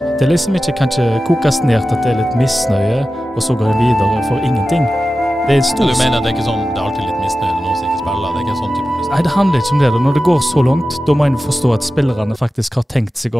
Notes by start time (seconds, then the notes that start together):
Already playing: D2 C3 D5
0.00 C4
0.30 B4
0.56 C5 G5
0.85 B4
1.11 E4
1.37 C4
1.60 D2 F#5
1.86 C3
2.12 C4
2.37 B4 E5
2.63 C5
2.88 B4
3.15 E4
3.40 C4
3.65 D2 A5
3.91 A2
4.16 D4 G5
4.43 A4
4.67 D5 F5
4.93 C5
5.18 E4
5.44 C4
5.69 D2 A5
5.97 A2
6.23 D4 G5
6.52 A4
6.78 D5 A5
7.09 C5
7.39 E4
7.70 C4
8.00 E2 B5
8.34 B2
8.65 D4
8.98 A4
9.29 D5
9.60 B4
9.92 F#4
10.24 B3
10.53 E2
10.84 B2
11.15 D4
11.44 A4
11.72 D5
12.03 B4